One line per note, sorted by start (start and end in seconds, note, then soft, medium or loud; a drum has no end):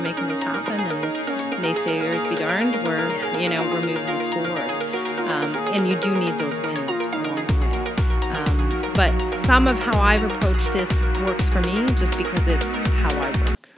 0.00 7.45 A#3 medium
0.00 11.38 D#4 medium
0.00 3.55 G#4 medium
0.00 13.55 G#4 medium
0.00 7.45 C#5 medium
0.00 13.55 C#5 medium
0.00 riser medium
0.05 0.15 A#1 medium
0.05 0.11 A#4 medium
0.05 closed hi-hat soft
0.17 0.53 C#4 loud
0.17 0.23 A#4 loud
0.17 7.49 F5 loud
0.17 closed hi-hat soft
0.30 0.35 A#4 medium
0.30 closed hi-hat soft
0.41 0.51 A#1 medium
0.41 0.47 A#5 medium
0.41 open hi-hat loud
0.54 0.63 A#1 medium
0.54 0.62 A#4 medium
0.54 closed hi-hat soft
0.66 0.69 A#4 medium
0.66 closed hi-hat soft
0.79 0.88 A#1 medium
0.79 0.82 G#4 loud
0.79 closed hi-hat soft
0.90 0.99 A#4 medium
0.90 open hi-hat loud
1.03 1.12 A#1 medium
1.03 1.20 D#4 medium
1.03 1.11 A#4 loud
1.03 closed hi-hat soft
1.15 1.21 A#4 loud
1.15 closed hi-hat soft
1.27 1.54 C#4 medium
1.27 1.33 A#4 medium
1.27 closed hi-hat soft
1.27 mid tom medium
1.39 1.49 A#1 medium
1.39 1.43 C#5 medium
1.39 open hi-hat loud
1.52 1.61 A#1 medium
1.52 1.57 A#4 loud
1.52 closed hi-hat soft
1.52 mid tom medium
1.63 1.99 G#4 loud
1.63 1.67 A#4 medium
1.63 closed hi-hat soft
1.76 1.85 A#1 medium
1.76 1.79 G#4 loud
1.88 1.97 A#4 medium
1.88 mid tom medium
1.88 open hi-hat loud
2.00 2.10 A#1 medium
2.00 2.09 A#4 medium
2.00 closed hi-hat soft
2.12 2.48 G#4 loud
2.12 2.18 A#4 loud
2.12 closed hi-hat soft
2.25 2.30 A#4 medium
2.25 closed hi-hat soft
2.37 2.47 A#1 medium
2.37 2.43 A#4 medium
2.37 open hi-hat loud
2.49 2.59 A#1 medium
2.49 2.55 A#4 loud
2.49 closed hi-hat soft
2.61 2.65 A#4 medium
2.61 closed hi-hat soft
2.74 2.83 A#1 medium
2.74 2.82 A#4 medium
2.74 open hi-hat medium
2.86 2.91 A#4 medium
2.86 open hi-hat loud
2.98 3.07 A#1 medium
2.98 3.15 A#4 medium
2.98 3.06 A#4 medium
2.98 closed hi-hat soft
3.10 3.16 A#4 loud
3.10 closed hi-hat soft
3.22 3.49 G#4 loud
3.22 3.28 A#4 medium
3.22 closed hi-hat soft
3.34 3.44 A#1 medium
3.34 3.40 A#4 medium
3.34 mid tom medium
3.34 open hi-hat loud
3.47 3.56 A#1 medium
3.47 3.52 A#4 medium
3.47 closed hi-hat soft
3.58 3.94 F4 loud
3.58 7.45 A#4 medium
3.58 3.62 A#4 medium
3.58 closed hi-hat soft
3.71 3.80 A#1 medium
3.71 3.75 G#4 medium
3.83 3.92 A#4 medium
3.83 open hi-hat loud
3.95 4.05 A#1 medium
3.95 4.01 A#4 medium
3.95 closed hi-hat soft
4.07 4.43 F4 medium
4.07 4.13 A#4 loud
4.07 closed hi-hat soft
4.20 4.26 A#4 medium
4.20 closed hi-hat soft
4.32 4.42 A#1 medium
4.32 4.38 A#5 medium
4.32 open hi-hat loud
4.44 4.54 A#1 medium
4.44 4.53 A#4 medium
4.44 closed hi-hat soft
4.56 4.60 A#4 medium
4.56 closed hi-hat soft
4.69 4.78 A#1 medium
4.69 4.72 G#4 loud
4.69 closed hi-hat soft
4.81 4.90 A#4 medium
4.81 open hi-hat loud
4.93 5.02 A#1 medium
4.93 5.11 F#4 medium
4.93 5.02 A#4 loud
4.93 closed hi-hat soft
5.05 5.11 A#4 loud
5.05 closed hi-hat soft
5.18 5.44 F4 medium
5.18 5.23 A#4 medium
5.18 closed hi-hat soft
5.18 mid tom medium
5.29 5.39 A#1 medium
5.29 5.33 C#5 medium
5.29 open hi-hat loud
5.42 5.51 A#1 medium
5.42 5.48 A#4 loud
5.42 closed hi-hat soft
5.42 mid tom medium
5.54 5.89 G#4 loud
5.54 5.57 A#4 medium
5.54 closed hi-hat soft
5.66 5.76 A#1 medium
5.66 5.70 G#4 loud
5.78 5.87 A#4 medium
5.78 mid tom medium
5.78 open hi-hat loud
5.91 6.00 A#1 medium
5.91 5.99 A#4 medium
5.91 closed hi-hat soft
6.03 6.38 G#4 loud
6.03 6.08 A#4 loud
6.03 closed hi-hat soft
6.15 6.21 A#4 medium
6.15 closed hi-hat soft
6.27 6.37 A#1 medium
6.27 6.33 A#4 medium
6.27 open hi-hat loud
6.39 6.49 A#1 medium
6.39 6.45 A#4 loud
6.39 closed hi-hat soft
6.51 6.55 A#4 medium
6.51 closed hi-hat soft
6.64 6.73 A#1 medium
6.64 6.72 A#4 medium
6.64 open hi-hat medium
6.76 6.82 C#5 medium
6.76 open hi-hat loud
6.88 6.97 A#1 medium
6.88 7.06 F4 medium
6.88 6.94 A#5 loud
6.88 closed hi-hat soft
7.00 7.09 A#4 medium
7.00 closed hi-hat soft
7.13 7.39 D#4 medium
7.13 7.18 F5 loud
7.13 closed hi-hat soft
7.24 7.34 A#1 medium
7.24 7.30 A#4 loud
7.24 mid tom medium
7.24 open hi-hat loud
7.37 7.46 A#1 medium
7.37 7.43 G#4 medium
7.37 closed hi-hat soft
7.49 11.35 D#4 medium
7.49 7.84 F#4 medium
7.49 13.55 F#4 medium
7.49 7.52 A#4 medium
7.49 11.35 F5 medium
7.49 kick loud
7.49 snare soft
7.49 closed hi-hat soft
7.61 7.71 D#2 medium
7.61 7.65 G#4 medium
7.73 7.82 A#4 medium
7.73 open hi-hat loud
7.86 7.95 D#2 medium
7.86 7.91 A#4 medium
7.86 closed hi-hat soft
7.97 8.33 F#4 medium
7.97 8.03 A#4 loud
7.97 kick loud
7.97 snare medium
7.97 closed hi-hat soft
8.10 8.16 A#4 medium
8.10 closed hi-hat soft
8.22 8.32 D#2 medium
8.22 8.28 A#5 medium
8.22 open hi-hat loud
8.34 8.44 D#2 medium
8.34 8.43 A#4 medium
8.34 closed hi-hat soft
8.46 8.82 F#4 medium
8.46 8.50 A#4 medium
8.46 kick loud
8.46 snare medium
8.46 closed hi-hat soft
8.59 8.68 D#2 medium
8.59 8.62 G#4 medium
8.59 closed hi-hat soft
8.71 8.80 A#4 medium
8.71 open hi-hat loud
8.83 8.93 D#2 medium
8.83 8.89 A#4 medium
8.83 closed hi-hat soft
8.95 9.31 F#4 medium
8.95 9.01 A#4 loud
8.95 kick loud
8.95 snare medium
8.95 closed hi-hat soft
9.08 9.13 A#4 medium
9.08 closed hi-hat soft
9.08 mid tom medium
9.19 9.29 D#2 medium
9.19 9.25 A#5 medium
9.19 open hi-hat loud
9.32 9.41 D#2 medium
9.32 9.40 A#4 medium
9.32 closed hi-hat soft
9.32 mid tom medium
9.44 9.80 F#4 loud
9.44 9.47 A#4 medium
9.44 kick loud
9.44 snare medium
9.44 closed hi-hat soft
9.56 9.66 D#2 medium
9.56 9.60 G#4 medium
9.68 9.77 A#4 medium
9.68 mid tom medium
9.68 open hi-hat loud
9.81 9.90 D#2 medium
9.81 9.86 A#4 medium
9.81 closed hi-hat soft
9.93 10.28 F#4 medium
9.93 9.99 A#4 loud
9.93 kick loud
9.93 snare medium
9.93 closed hi-hat soft
10.05 10.11 A#4 medium
10.05 closed hi-hat soft
10.17 10.27 D#2 medium
10.17 10.23 A#5 medium
10.17 open hi-hat loud
10.30 10.39 D#2 medium
10.30 10.38 A#4 medium
10.30 closed hi-hat soft
10.41 10.77 F#4 loud
10.41 10.45 A#4 medium
10.41 kick loud
10.41 snare medium
10.41 closed hi-hat soft
10.54 10.63 D#2 medium
10.54 10.57 G#4 medium
10.54 open hi-hat medium
10.66 10.75 A#4 medium
10.66 open hi-hat loud
10.78 10.88 D#2 medium
10.78 10.84 A#4 medium
10.78 closed hi-hat soft
10.90 11.26 F#4 medium
10.90 10.96 A#4 loud
10.90 kick loud
10.90 snare medium
10.90 closed hi-hat soft
11.03 11.08 A#4 medium
11.03 closed hi-hat soft
11.15 11.25 D#2 medium
11.15 11.21 A#5 medium
11.15 mid tom medium
11.15 open hi-hat loud
11.27 11.37 D#2 medium
11.27 11.36 A#4 medium
11.27 closed hi-hat soft
11.39 13.55 B3 medium
11.39 13.55 D#4 loud
11.39 11.75 F#4 loud
11.39 11.43 A#4 medium
11.39 13.55 D#5 loud
11.39 kick loud
11.39 snare medium
11.39 closed hi-hat soft
11.52 11.61 B1 medium
11.52 11.55 G#4 medium
11.63 11.72 A#4 medium
11.63 snare medium
11.63 open hi-hat loud
11.76 11.85 B1 medium
11.76 11.82 A#4 medium
11.76 closed hi-hat soft
11.88 12.23 F#4 loud
11.88 11.91 A#4 medium
11.88 kick loud
11.88 snare medium
11.88 closed hi-hat soft
12.00 12.04 G#4 medium
12.00 closed hi-hat soft
12.12 12.22 B1 medium
12.12 12.21 A#4 medium
12.12 snare medium
12.12 open hi-hat loud
12.25 12.34 B1 medium
12.25 12.30 A#4 medium
12.25 closed hi-hat soft
12.37 12.72 F#4 loud
12.37 12.40 A#4 medium
12.37 kick loud
12.37 snare medium
12.37 closed hi-hat soft
12.49 12.59 B1 medium
12.49 12.53 G#4 medium
12.49 closed hi-hat soft
12.61 12.70 A#4 medium
12.61 snare medium
12.61 open hi-hat loud
12.74 12.83 B1 medium
12.74 12.79 A#4 medium
12.74 closed hi-hat soft
12.85 13.21 F#4 loud
12.85 12.89 A#4 medium
12.85 kick loud
12.85 snare medium
12.85 closed hi-hat soft
12.98 13.01 G#4 medium
12.98 closed hi-hat soft
12.98 mid tom loud
13.10 13.20 B1 medium
13.10 13.19 A#4 medium
13.10 snare medium
13.10 open hi-hat loud
13.22 13.32 B1 medium
13.22 13.28 A#4 medium
13.22 closed hi-hat soft
13.22 mid tom loud
13.34 13.55 F#4 loud
13.34 13.38 A#4 medium
13.34 kick loud
13.34 snare medium
13.34 closed hi-hat soft
13.47 13.50 G#4 medium
13.47 snare medium
13.47 closed hi-hat soft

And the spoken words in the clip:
making this happen." And naysayers be darned, we're Yeah. you know we're moving this forward. Um, and you do need those wins along the way. Um, but some of how I've approached this works for me just because it's how I work,